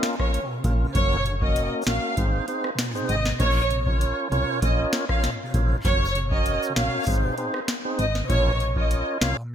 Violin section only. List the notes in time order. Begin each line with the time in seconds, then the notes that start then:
0.19 C#5
0.95 C#5
1.42 D#5
1.87 F5
3.09 D#5
3.40 C#5
3.87 C#5
4.32 C#5
4.63 D#5
5.10 F5
5.85 C#5
6.32 D#5
6.77 F5
7.99 D#5
8.30 C#5
8.77 D#5
9.21 F5